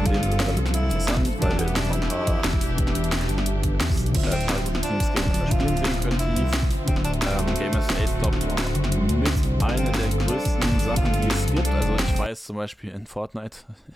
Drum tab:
CC |----------------|----------------|----------------|x---------------|
HH |x-xxxxx-x-x-x-o-|x-xxxxx-x-x-x-o-|x-xxxxx-x-x-x-ox|x-xxxxx-x-x-x-o-|
SD |-o--o--o----o---|-o--o--o----o---|-o--oo-o----o---|-o--o--o----o---|
BD |o------------o--|o---------o--o--|o---------o--o--|o---------o--o--|

CC |----------------|----------------|----------------|----------------|
HH |x-xxxxx-x-x-x-o-|x-xxxxx-x-x-x-o-|x-xxxxx-x-x-x-o-|x-xxxxx-x-x-x-o-|
SD |-o--o--o----o---|-o--o--o----o---|-o--o--o----o---|-o--o--o----o---|
BD |o------------o--|o---------o--o--|o------------o--|o---------o--o--|

CC |----------------|
HH |x-xxxxx-x-x-x-o-|
SD |-o--o--o----o---|
BD |o------------o--|